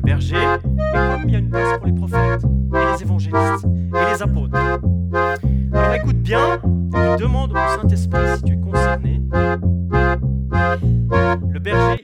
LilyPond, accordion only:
\new Staff \with { instrumentName = "Accordion" } { \time 4/4 \key f \minor \tempo 4 = 200 << { r2 r8 ees''8 f''8 g''8 | r1 | r1 | r1 |
r2. ees''4 | r1 | r1 | r1 |
r1 | r1 | } \\ { r4 <f' aes' c''>8 r4. <f' aes' c''>8 r8 | r4 <f' bes' des''>8 r4. <f' bes' des''>8 r8 | r4 <e' g' c''>8 r4. <e' g' bes'>8 r8 | r4 <f' aes' c''>8 r4. <f' aes' c''>8 r8 |
r4 <f' aes' c''>8 r4. <f' aes' c''>8 r8 | r4 <f' bes' des''>8 r4. <f' bes' ees''>8 r8 | r4 <e' g' c''>8 r4. <f' aes' c''>8 r8 | r4 <f' aes' c''>8 r4. <f' aes' c''>8 r8 |
r4 <f' aes' c''>8 r4. <f' aes' c''>8 r8 | r4 <f' bes' des''>8 r4. <f' bes' des''>8 r8 | } >> }